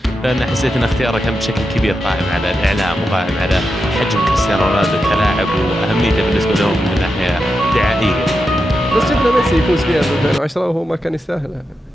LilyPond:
<<
  \new Staff \with { instrumentName = "Clean electric guitar" } { \time 4/4 \key a \lydian \tempo 4 = 139 r1 | r1 | r4 b'8 cis''8 e''8 dis''4 cis''8~ | cis''8 b'4 a'2 r8 |
r4 b'8 cis''8 e''8 dis''4 dis''8~ | dis''8 cis''4 b'2 r8 | }
  \new Staff \with { instrumentName = "Overdriven electric guitar" } { \time 4/4 \key a \lydian a,8 cis'8 a'8 e'8 a8 cis'8 a8 cis'8 | a,8 cis'8 a'8 e'8 a8 cis'8 a8 cis'8 | <a, e a cis' e'>8 <a cis' e'>8 <e a cis' e'>8 <a cis' e'>8 <a, e a cis' e'>8 <a cis' e'>8 <e a cis' e'>4 | <a, e a cis' e'>8 <a cis' e'>8 <e a cis' e'>8 <a cis' e'>8 <a, e a cis' e'>8 <a cis' e'>8 <e a cis' e'>4 |
<b, dis fis b dis'>8 <fis b dis'>8 <dis fis b dis'>8 <fis b dis'>8 <b, dis fis b dis'>8 <fis b dis'>8 <dis fis b dis'>4 | <b, dis fis b dis'>8 <fis b dis'>8 <dis fis b dis'>8 <fis b dis'>8 <b, dis fis b dis'>8 <fis b dis'>8 <dis fis b dis'>8 <gis, dis gis b dis'>8 | }
  \new Staff \with { instrumentName = "Picked electric bass" } { \clef bass \time 4/4 \key a \lydian r1 | r1 | a,,8 a,,8 a,,8 a,,8 a,,8 a,8 a,,8 a,,8 | a,,8 a,,8 a,,8 a,,8 a,,8 a,8 a,,8 a,,8 |
b,,8 b,,8 b,,8 b,,8 b,,8 b,8 b,,8 b,,8 | b,,8 b,,8 b,,8 b,,8 b,,8 b,8 g,,8 gis,,8 | }
  \new DrumStaff \with { instrumentName = "Drums" } \drummode { \time 4/4 <bd tomfh>8. tomfh16 toml16 tomfh8 tomfh16 <bd tomfh>8. tomfh16 r8 <tomfh toml>8 | <bd tomfh>8. tomfh16 toml16 tomfh8 tomfh16 <bd sn>16 sn8 tommh16 toml8 tomfh16 tomfh16 | <cymc bd tomfh>8. tomfh16 r8. tomfh16 bd8 tomfh8 sn8 tomfh16 toml16 | <bd tomfh>8. tomfh16 r8. tomfh16 bd8 tomfh8 sn8 tomfh16 toml16 |
<bd tomfh>8. tomfh16 r8. tomfh16 bd8 tomfh8 sn8 tomfh16 toml16 | <bd tomfh>8. tomfh16 bd8. <tomfh toml>16 bd8 tomfh8 sn8 tommh16 sn16 | }
>>